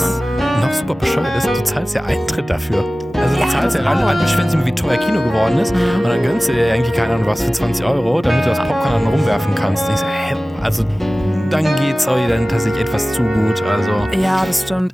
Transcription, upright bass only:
0, 0, Header, 1, 2, 480
1, 0, Start_track
1, 0, Key_signature, -6, "minor"
1, 0, Tempo, 424929
1, 1629, Time_signature, 4, 2, 24, 8
1, 16715, End_track
2, 0, Start_track
2, 0, Title_t, "Upright bass"
2, 0, Program_c, 0, 32
2, 0, Note_on_c, 0, 35, 95
2, 386, Note_off_c, 0, 35, 0
2, 430, Note_on_c, 0, 42, 86
2, 653, Note_off_c, 0, 42, 0
2, 683, Note_on_c, 0, 42, 86
2, 788, Note_off_c, 0, 42, 0
2, 919, Note_on_c, 0, 42, 89
2, 1138, Note_off_c, 0, 42, 0
2, 1148, Note_on_c, 0, 39, 112
2, 1595, Note_off_c, 0, 39, 0
2, 1622, Note_on_c, 0, 32, 94
2, 2300, Note_off_c, 0, 32, 0
2, 2349, Note_on_c, 0, 39, 94
2, 2572, Note_off_c, 0, 39, 0
2, 2590, Note_on_c, 0, 39, 92
2, 2701, Note_off_c, 0, 39, 0
2, 2825, Note_on_c, 0, 39, 91
2, 3501, Note_off_c, 0, 39, 0
2, 3548, Note_on_c, 0, 37, 100
2, 4223, Note_off_c, 0, 37, 0
2, 4272, Note_on_c, 0, 32, 90
2, 4493, Note_off_c, 0, 32, 0
2, 4510, Note_on_c, 0, 32, 92
2, 4621, Note_off_c, 0, 32, 0
2, 4742, Note_on_c, 0, 32, 88
2, 5420, Note_off_c, 0, 32, 0
2, 5467, Note_on_c, 0, 39, 88
2, 6142, Note_off_c, 0, 39, 0
2, 6178, Note_on_c, 0, 34, 87
2, 6406, Note_off_c, 0, 34, 0
2, 6422, Note_on_c, 0, 34, 84
2, 6648, Note_off_c, 0, 34, 0
2, 6655, Note_on_c, 0, 34, 73
2, 7337, Note_off_c, 0, 34, 0
2, 7371, Note_on_c, 0, 39, 98
2, 8055, Note_off_c, 0, 39, 0
2, 8101, Note_on_c, 0, 34, 88
2, 8328, Note_off_c, 0, 34, 0
2, 8340, Note_on_c, 0, 34, 86
2, 8567, Note_off_c, 0, 34, 0
2, 8590, Note_on_c, 0, 34, 75
2, 9265, Note_off_c, 0, 34, 0
2, 9307, Note_on_c, 0, 41, 90
2, 9983, Note_off_c, 0, 41, 0
2, 10027, Note_on_c, 0, 32, 92
2, 10251, Note_off_c, 0, 32, 0
2, 10266, Note_on_c, 0, 32, 84
2, 10491, Note_off_c, 0, 32, 0
2, 10525, Note_on_c, 0, 32, 81
2, 11192, Note_off_c, 0, 32, 0
2, 11228, Note_on_c, 0, 41, 79
2, 11904, Note_off_c, 0, 41, 0
2, 11955, Note_on_c, 0, 32, 84
2, 12176, Note_off_c, 0, 32, 0
2, 12186, Note_on_c, 0, 32, 90
2, 12411, Note_off_c, 0, 32, 0
2, 12424, Note_on_c, 0, 32, 74
2, 12651, Note_off_c, 0, 32, 0
2, 12656, Note_on_c, 0, 43, 92
2, 13109, Note_off_c, 0, 43, 0
2, 13141, Note_on_c, 0, 42, 85
2, 13821, Note_off_c, 0, 42, 0
2, 13862, Note_on_c, 0, 37, 87
2, 14089, Note_off_c, 0, 37, 0
2, 14101, Note_on_c, 0, 37, 85
2, 14329, Note_off_c, 0, 37, 0
2, 14341, Note_on_c, 0, 37, 80
2, 15021, Note_off_c, 0, 37, 0
2, 15076, Note_on_c, 0, 42, 84
2, 15749, Note_off_c, 0, 42, 0
2, 15794, Note_on_c, 0, 37, 89
2, 16016, Note_off_c, 0, 37, 0
2, 16036, Note_on_c, 0, 37, 89
2, 16257, Note_off_c, 0, 37, 0
2, 16286, Note_on_c, 0, 37, 71
2, 16715, Note_off_c, 0, 37, 0
2, 16715, End_track
0, 0, End_of_file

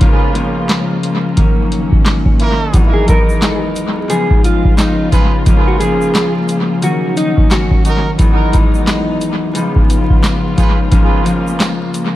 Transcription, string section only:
0, 0, Header, 1, 2, 480
1, 0, Start_track
1, 0, Tempo, 681818
1, 8, Time_signature, 4, 2, 24, 8
1, 8554, End_track
2, 0, Start_track
2, 0, Title_t, "String section"
2, 0, Program_c, 0, 48
2, 0, Note_on_c, 0, 49, 81
2, 0, Note_on_c, 0, 65, 91
2, 5, Note_on_c, 0, 53, 73
2, 6, Note_on_c, 0, 58, 78
2, 949, Note_off_c, 0, 49, 0
2, 949, Note_off_c, 0, 65, 0
2, 957, Note_off_c, 0, 53, 0
2, 966, Note_on_c, 0, 39, 73
2, 967, Note_on_c, 0, 54, 71
2, 967, Note_on_c, 0, 61, 83
2, 1908, Note_off_c, 0, 58, 0
2, 1917, Note_off_c, 0, 39, 0
2, 1918, Note_off_c, 0, 54, 0
2, 1918, Note_off_c, 0, 61, 0
2, 1932, Note_on_c, 0, 40, 75
2, 1932, Note_on_c, 0, 52, 72
2, 1933, Note_on_c, 0, 63, 87
2, 1934, Note_on_c, 0, 56, 71
2, 2880, Note_off_c, 0, 40, 0
2, 2881, Note_off_c, 0, 52, 0
2, 2881, Note_off_c, 0, 63, 0
2, 2890, Note_on_c, 0, 49, 82
2, 2890, Note_on_c, 0, 59, 74
2, 2891, Note_on_c, 0, 65, 88
2, 3832, Note_off_c, 0, 56, 0
2, 3839, Note_off_c, 0, 59, 0
2, 3846, Note_on_c, 0, 58, 72
2, 3848, Note_on_c, 0, 53, 77
2, 4790, Note_off_c, 0, 49, 0
2, 4790, Note_off_c, 0, 65, 0
2, 4798, Note_off_c, 0, 53, 0
2, 4815, Note_on_c, 0, 39, 85
2, 4815, Note_on_c, 0, 61, 87
2, 4816, Note_on_c, 0, 51, 77
2, 5748, Note_off_c, 0, 58, 0
2, 5762, Note_off_c, 0, 39, 0
2, 5762, Note_off_c, 0, 51, 0
2, 5762, Note_off_c, 0, 61, 0
2, 5771, Note_on_c, 0, 40, 72
2, 5771, Note_on_c, 0, 56, 69
2, 5772, Note_on_c, 0, 52, 70
2, 5772, Note_on_c, 0, 63, 96
2, 6720, Note_off_c, 0, 40, 0
2, 6720, Note_off_c, 0, 63, 0
2, 6721, Note_off_c, 0, 52, 0
2, 6730, Note_on_c, 0, 49, 78
2, 6730, Note_on_c, 0, 59, 76
2, 6730, Note_on_c, 0, 65, 88
2, 7671, Note_off_c, 0, 56, 0
2, 7679, Note_off_c, 0, 59, 0
2, 7690, Note_on_c, 0, 53, 75
2, 7690, Note_on_c, 0, 58, 78
2, 8554, Note_off_c, 0, 49, 0
2, 8554, Note_off_c, 0, 53, 0
2, 8554, Note_off_c, 0, 58, 0
2, 8554, Note_off_c, 0, 65, 0
2, 8554, End_track
0, 0, End_of_file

